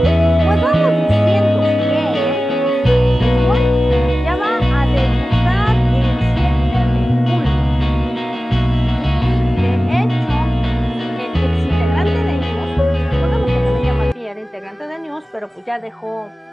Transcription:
<<
  \new Staff \with { instrumentName = "Soft synth lead" } { \time 4/4 \key b \major \tempo 4 = 85 e''8 dis''4 dis''4. cis''8 cis''8 | b'2. r4 | r1 | r1 |
r8 gis'4 r8 cis''8 b'4. | }
  \new Staff \with { instrumentName = "Clean electric guitar" } { \time 4/4 \key b \major <e b cis' gis'>8 <e b cis' gis'>16 <b cis' gis'>16 <e b cis' gis'>8 <e b cis' gis'>16 <b cis' gis'>8 <b cis' gis'>16 <e b cis' gis'>8 <e b cis' gis'>16 <b cis' gis'>16 <e b cis' gis'>16 <b cis' gis'>16 | <b, dis' fis'>8 <b, ais dis' fis'>16 <ais dis' fis'>16 <b, dis' fis'>8 <b, ais dis' fis'>16 <dis' fis'>8 <ais dis' fis'>16 <b, dis' fis'>8 <b, ais dis' fis'>16 <ais dis' fis'>16 <b, ais dis' fis'>16 <ais dis' fis'>16 | <b, ais dis' fis'>8 <b, ais dis' fis'>16 <ais dis' fis'>16 <b, ais dis' fis'>8 <b, ais dis' fis'>8. <ais dis' fis'>16 <b, ais dis' fis'>8 <b, ais dis' fis'>8 <b, ais dis' fis'>16 <ais dis' fis'>16 | <b, ais dis' fis'>8 <b, ais dis' fis'>16 <ais dis' fis'>16 <b, ais dis' fis'>8 <b, ais dis' fis'>8. <ais dis' fis'>16 <b, ais dis' fis'>8 <b, ais dis' fis'>8 <b, ais dis' fis'>16 <ais dis' fis'>16 |
<e b cis' gis'>8 <e b cis' gis'>8 <e b cis' gis'>8 <e b cis' gis'>8. <b cis' gis'>16 <e b cis' gis'>8 <e b cis' gis'>8 <e b cis' gis'>16 <b cis' gis'>16 | }
  \new Staff \with { instrumentName = "Fingered electric bass" } { \clef bass \time 4/4 \key b \major e,4 e8 gis,2 r8 | b,,8 b,,4 cis,8. r16 b,,4 ais,,8 | b,,8. ais,,16 cis,8 b,,8 b,8 cis,4 r8 | b,,8. cis,16 b,,8 fis,8 b,8 b,,4 r8 |
e,8 e,4. dis,8 cis,8 b,,8 cis,8 | }
>>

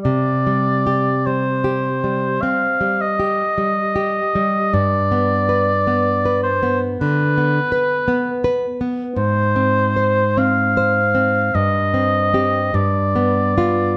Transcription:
<<
  \new Staff \with { instrumentName = "Oboe" } { \time 4/4 \key c \minor \tempo 4 = 52 d''4 c''4 f''8 ees''4. | d''4. c''8 b'4. r8 | c''4 f''4 ees''4 d''4 | }
  \new Staff \with { instrumentName = "Nylon-string guitar" } { \time 4/4 \key c \minor \tuplet 3/2 { c8 g8 g'8 g8 g'8 g8 c'8 g8 g'8 g8 g'8 g8 } | \tuplet 3/2 { g,8 b8 b'8 b8 b'8 b8 d8 b8 b'8 b8 b'8 b8 } | \tuplet 3/2 { aes,8 c'8 c''8 c'8 c''8 c'8 g,8 c'8 <c' g'>8 g,8 b8 <b f'>8 } | }
>>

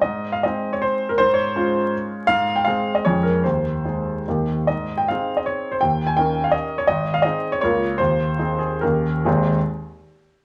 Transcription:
\new Staff \with { instrumentName = "Grand piano" } { \time 3/4 \key aes \major \tempo 4 = 153 << { ees''8. f''16 ees''8. des''16 c''8. bes'16 | c''8 des''2~ des''8 | f''8. g''16 f''8. ees''16 des''8 bes'8 | c''2 r4 |
ees''8. g''16 f''8. ees''16 des''8. c''16 | g''8. aes''16 g''8. f''16 ees''8. des''16 | ees''8. f''16 ees''8. des''16 des''4 | c''4. aes'8 bes'4 |
<aes,, ees, aes c' ees' aes'>8 r2 r8 | } \\ { aes,4 <aes c' ees'>2 | aes,4 <aes des' f'>2 | aes,4 <aes c' aes'>4 <f, aes des' aes'>4 | ees,4 <aes ees' aes'>4 <ees, bes ees' g'>4 |
aes,4 <c' ees' aes'>2 | ees,4 <des' ees' bes'>2 | aes,,4 <c' ees' aes'>4 <des, bes f' bes'>4 | ees,4 <c' ees' aes'>4 <ees, des' ees' g'>4 |
r2. | } >> }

